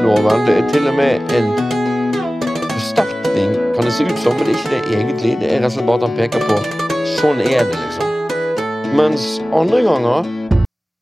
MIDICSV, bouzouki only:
0, 0, Header, 1, 2, 480
1, 0, Start_track
1, 0, Key_signature, 3, "major"
1, 0, Tempo, 559180
1, 621, Time_signature, 7, 3, 24, 8
1, 9143, End_track
2, 0, Start_track
2, 0, Title_t, "Bouzouki"
2, 0, Program_c, 0, 25
2, 0, Note_on_c, 0, 71, 82
2, 115, Note_off_c, 0, 71, 0
2, 139, Note_on_c, 0, 69, 76
2, 251, Note_off_c, 0, 69, 0
2, 255, Note_on_c, 0, 68, 81
2, 625, Note_off_c, 0, 68, 0
2, 628, Note_on_c, 0, 69, 87
2, 1104, Note_off_c, 0, 69, 0
2, 1107, Note_on_c, 0, 68, 84
2, 1353, Note_off_c, 0, 68, 0
2, 1356, Note_on_c, 0, 66, 70
2, 1462, Note_off_c, 0, 66, 0
2, 1465, Note_on_c, 0, 68, 80
2, 1800, Note_off_c, 0, 68, 0
2, 1829, Note_on_c, 0, 64, 63
2, 2074, Note_on_c, 0, 74, 76
2, 2075, Note_off_c, 0, 64, 0
2, 2117, Note_off_c, 0, 74, 0
2, 2120, Note_on_c, 0, 73, 58
2, 2183, Note_off_c, 0, 73, 0
2, 2193, Note_on_c, 0, 74, 83
2, 2242, Note_off_c, 0, 74, 0
2, 2252, Note_on_c, 0, 74, 63
2, 2309, Note_off_c, 0, 74, 0
2, 2313, Note_on_c, 0, 73, 85
2, 2534, Note_off_c, 0, 73, 0
2, 2552, Note_on_c, 0, 71, 76
2, 2773, Note_off_c, 0, 71, 0
2, 2786, Note_on_c, 0, 71, 84
2, 3234, Note_off_c, 0, 71, 0
2, 3278, Note_on_c, 0, 69, 74
2, 3497, Note_off_c, 0, 69, 0
2, 3512, Note_on_c, 0, 68, 69
2, 3561, Note_off_c, 0, 68, 0
2, 3571, Note_on_c, 0, 68, 51
2, 3632, Note_off_c, 0, 68, 0
2, 3642, Note_on_c, 0, 68, 59
2, 3688, Note_off_c, 0, 68, 0
2, 3698, Note_on_c, 0, 68, 52
2, 3753, Note_off_c, 0, 68, 0
2, 3763, Note_on_c, 0, 68, 57
2, 3813, Note_off_c, 0, 68, 0
2, 3823, Note_on_c, 0, 68, 53
2, 3884, Note_off_c, 0, 68, 0
2, 3894, Note_on_c, 0, 68, 61
2, 3956, Note_off_c, 0, 68, 0
2, 3996, Note_on_c, 0, 69, 70
2, 4439, Note_off_c, 0, 69, 0
2, 5427, Note_on_c, 0, 74, 85
2, 5488, Note_off_c, 0, 74, 0
2, 5503, Note_on_c, 0, 74, 64
2, 5559, Note_off_c, 0, 74, 0
2, 5572, Note_on_c, 0, 74, 82
2, 5626, Note_off_c, 0, 74, 0
2, 5636, Note_on_c, 0, 74, 69
2, 5690, Note_off_c, 0, 74, 0
2, 5699, Note_on_c, 0, 74, 79
2, 5754, Note_off_c, 0, 74, 0
2, 5763, Note_on_c, 0, 74, 66
2, 5818, Note_off_c, 0, 74, 0
2, 5830, Note_on_c, 0, 74, 77
2, 5884, Note_off_c, 0, 74, 0
2, 5922, Note_on_c, 0, 73, 90
2, 6160, Note_off_c, 0, 73, 0
2, 6163, Note_on_c, 0, 71, 83
2, 6391, Note_off_c, 0, 71, 0
2, 6402, Note_on_c, 0, 71, 84
2, 6448, Note_off_c, 0, 71, 0
2, 6452, Note_on_c, 0, 73, 71
2, 6509, Note_off_c, 0, 73, 0
2, 6515, Note_on_c, 0, 71, 84
2, 6630, Note_off_c, 0, 71, 0
2, 6633, Note_on_c, 0, 69, 76
2, 6853, Note_off_c, 0, 69, 0
2, 6871, Note_on_c, 0, 68, 73
2, 7091, Note_off_c, 0, 68, 0
2, 7121, Note_on_c, 0, 71, 80
2, 7359, Note_off_c, 0, 71, 0
2, 7365, Note_on_c, 0, 69, 64
2, 8754, Note_off_c, 0, 69, 0
2, 9143, End_track
0, 0, End_of_file